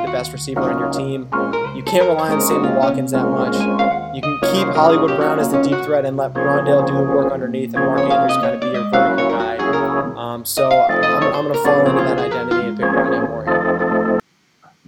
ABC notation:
X:1
M:4/4
L:1/8
Q:"Swing" 1/4=186
K:Bbm
V:1 name="Hollow-body jazz guitar"
G3 z4 z | z B c =A B c B G | F D z4 a f | g f e d c B A =G |
G B, D G3 z2 | z8 | z d f e d =d e f | (3_f d B G A B z3 |
z e f =d e _d c B | A C F A B F z2 | z8 |]
V:2 name="Tonewheel organ"
z3 [G,B,DEF]3 z2 | [A,B,CDF] z4 z [A,B,CDE]2- | [A,B,CDE] z2 [A,B,CDF]2 [A,B,CDF]3 | z3 [G,B,DEF]2 [G,B,DEF]3 |
[G,B,DEF]3 z4 [F,B,CDA]- | [F,B,CDA]2 [F,B,CDA]3 z3 | [F,B,CDA]3 z4 [G,B,D=EG]- | [G,B,D=EG]2 z [G,B,D_FA]3 z2 |
z3 [F,=A,CE=A]3 z2 | [G,_CD=D=A] [F,B,=C_D_A]2 z4 [F,B,CDA]- | [F,B,CDA]2 z [F,=A,CE=A]2 [F,A,CEA]3 |]
V:3 name="Tonewheel organ" clef=bass
E,,2 =D,,2 _D,,2 C,,2 | B,,,2 D,,2 F,,2 A,,2 | B,,2 C,2 B,,2 A,,2 | E,,2 D,,2 C,,2 B,,,2 |
G,,,2 A,,,2 B,,,2 C,,2 | B,,,2 D,,2 F,,2 B,,2 | D,2 C,2 B,, B,, A,,2 | G,,2 _F,,2 D,,2 B,,,2 |
F,,,2 =A,,, A,,, (3C,, A,,, F,,, A,,,2 | B,,,2 D,,2 F,,2 A,,2 | B,,2 E,,2 F,,2 =A,,2 |]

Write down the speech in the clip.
the best receiver on your team. You can't rely on Sammy Watkins that much. You can keep Hollywood Brown as the deep threat and let Rondale do the work underneath, and Mark Andrews kind of be your vertical guy. Um, so I'm, I'm going to fall into that identity and pick Rondale Moore here.